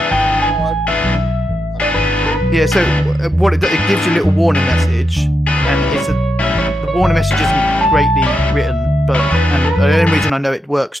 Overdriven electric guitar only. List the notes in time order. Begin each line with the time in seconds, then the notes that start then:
Already playing: E3 B3 D4 G#4
0.11 E3 B3 D4 G#4
0.87 E3 B3 D4 G#4
1.80 E3 B3 D4 G#4
1.96 E3 B3 D4 G#4
2.72 E3 B3 D4 G#4
3.63 E3 B3 D4 G#4
3.79 E3 B3 D4 G#4
4.55 E3 B3 D4 G#4
5.47 E3 B3 D4 G#4
5.63 A2 G3 C#4 E4
6.39 A2 G3 C#4 E4
7.31 A2 G3 C#4 E4
7.47 A2 G3 C#4 E4
8.22 A2 G3 C#4 E4
9.15 A2 G3 C#4 E4
9.30 E3 B3 D4 G#4
10.07 E3 B3 D4 G#4